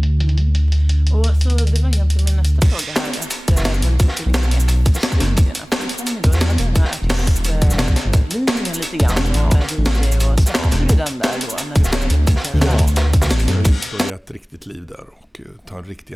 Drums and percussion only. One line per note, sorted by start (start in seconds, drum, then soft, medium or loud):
0.03 closed hi-hat medium
0.20 closed hi-hat medium
0.29 closed hi-hat soft
0.38 closed hi-hat medium
0.55 closed hi-hat medium
0.72 closed hi-hat medium
0.89 closed hi-hat medium
1.07 closed hi-hat medium
1.24 closed hi-hat medium
1.41 closed hi-hat medium
1.50 closed hi-hat soft
1.58 closed hi-hat medium
1.67 closed hi-hat soft
1.76 closed hi-hat medium
1.93 closed hi-hat medium
2.10 closed hi-hat medium
2.19 closed hi-hat soft
2.27 closed hi-hat medium
2.45 closed hi-hat medium
2.62 kick loud
2.62 closed hi-hat medium
2.62 crash loud
2.62 shaker medium
2.79 closed hi-hat medium
2.79 closed hi-hat loud
2.79 shaker soft
2.96 snare loud
2.96 closed hi-hat medium
2.96 shaker soft
3.05 closed hi-hat soft
3.05 shaker soft
3.13 closed hi-hat medium
3.13 closed hi-hat loud
3.22 shaker medium
3.30 closed hi-hat medium
3.30 shaker medium
3.48 kick loud
3.48 closed hi-hat medium
3.48 shaker soft
3.56 snare medium
3.56 shaker medium
3.65 snare loud
3.65 closed hi-hat medium
3.65 shaker medium
3.74 shaker soft
3.82 closed hi-hat medium
4.00 kick loud
4.00 closed hi-hat medium
4.00 shaker medium
4.08 snare soft
4.16 closed hi-hat medium
4.16 closed hi-hat loud
4.16 shaker soft
4.34 snare loud
4.34 closed hi-hat medium
4.34 shaker soft
4.43 snare medium
4.43 shaker soft
4.51 closed hi-hat loud
4.51 closed hi-hat medium
4.60 closed hi-hat soft
4.60 shaker medium
4.68 closed hi-hat medium
4.68 shaker soft
4.86 kick loud
4.86 closed hi-hat medium
4.86 closed hi-hat loud
4.86 shaker soft
4.95 snare soft
4.95 shaker medium
5.03 snare loud
5.03 closed hi-hat medium
5.03 shaker soft
5.12 kick medium
5.12 snare soft
5.12 shaker soft
5.20 snare soft
5.20 closed hi-hat loud
5.20 closed hi-hat medium
5.37 kick loud
5.37 closed hi-hat medium
5.37 shaker soft
5.55 closed hi-hat medium
5.55 closed hi-hat loud
5.55 shaker soft
5.72 snare loud
5.72 closed hi-hat medium
5.72 shaker soft
5.81 closed hi-hat soft
5.81 shaker soft
5.89 closed hi-hat medium
5.98 shaker medium
6.07 closed hi-hat medium
6.07 shaker soft
6.24 kick loud
6.24 closed hi-hat loud
6.24 closed hi-hat medium
6.24 shaker soft
6.33 snare soft
6.33 shaker medium
6.41 snare loud
6.41 closed hi-hat medium
6.41 shaker soft
6.50 shaker soft
6.58 closed hi-hat medium
6.75 kick loud
6.75 closed hi-hat medium
6.75 shaker soft
6.85 snare soft
6.93 closed hi-hat medium
6.93 shaker soft
7.09 snare loud
7.09 closed hi-hat medium
7.09 shaker soft
7.19 snare medium
7.19 shaker soft
7.27 kick medium
7.27 closed hi-hat medium
7.36 closed hi-hat soft
7.36 shaker medium
7.45 closed hi-hat medium
7.45 shaker soft
7.62 kick loud
7.62 closed hi-hat medium
7.62 shaker soft
7.70 snare soft
7.70 shaker medium
7.78 snare loud
7.78 closed hi-hat medium
7.78 shaker soft
7.88 kick medium
7.88 snare soft
7.88 shaker soft
7.96 snare soft
7.96 closed hi-hat medium
8.13 kick loud
8.13 closed hi-hat medium
8.13 closed hi-hat loud
8.13 shaker soft
8.31 closed hi-hat medium
8.31 shaker soft
8.47 snare loud
8.47 closed hi-hat medium
8.47 shaker soft
8.57 closed hi-hat soft
8.57 shaker soft
8.65 closed hi-hat medium
8.74 shaker medium
8.82 closed hi-hat medium
8.82 shaker soft
9.00 kick loud
9.00 closed hi-hat medium
9.00 shaker soft
9.08 snare medium
9.08 shaker medium
9.16 snare loud
9.16 closed hi-hat medium
9.16 shaker soft
9.26 shaker soft
9.34 closed hi-hat medium
9.51 kick loud
9.51 closed hi-hat medium
9.51 shaker medium
9.60 snare soft
9.69 closed hi-hat medium
9.69 shaker soft
9.86 snare loud
9.86 closed hi-hat medium
9.86 shaker soft
9.95 snare medium
9.95 shaker soft
10.03 closed hi-hat medium
10.12 closed hi-hat soft
10.12 shaker medium
10.20 closed hi-hat medium
10.20 shaker soft
10.37 kick loud
10.37 closed hi-hat medium
10.37 shaker soft
10.46 snare soft
10.46 shaker medium
10.54 snare loud
10.54 closed hi-hat medium
10.54 shaker soft
10.63 kick medium
10.63 snare soft
10.63 shaker soft
10.71 snare soft
10.71 closed hi-hat medium
10.89 kick loud
10.89 closed hi-hat medium
10.89 shaker medium
11.06 closed hi-hat medium
11.06 shaker soft
11.23 snare loud
11.23 closed hi-hat medium
11.23 shaker soft
11.32 closed hi-hat soft
11.32 shaker soft
11.41 closed hi-hat medium
11.50 shaker medium
11.58 closed hi-hat medium
11.58 shaker medium
11.76 kick loud
11.76 closed hi-hat medium
11.76 shaker soft
11.84 snare soft
11.84 shaker medium
11.92 snare loud
11.92 closed hi-hat medium
11.92 shaker soft
12.02 shaker soft
12.10 closed hi-hat medium
12.27 kick loud
12.27 closed hi-hat medium
12.27 shaker medium
12.36 snare soft
12.45 closed hi-hat loud
12.45 closed hi-hat medium
12.45 shaker soft
12.61 snare loud
12.61 closed hi-hat medium
12.61 shaker medium
12.70 snare medium
12.70 shaker soft
12.78 kick medium
12.78 closed hi-hat medium
12.87 closed hi-hat soft
12.87 shaker medium
12.96 snare loud
12.96 closed hi-hat medium
12.96 shaker soft
13.13 kick loud
13.13 closed hi-hat medium
13.13 shaker soft
13.22 snare loud
13.22 closed hi-hat medium
13.22 shaker medium
13.31 snare loud
13.31 closed hi-hat medium
13.31 shaker medium
13.39 closed hi-hat medium
13.39 shaker soft
13.48 snare soft
13.48 closed hi-hat medium
13.64 kick loud
13.64 closed hi-hat medium
13.64 crash medium
13.64 shaker medium
13.82 closed hi-hat medium
13.82 closed hi-hat loud
13.82 shaker soft
14.00 snare loud
14.00 closed hi-hat medium
14.00 shaker medium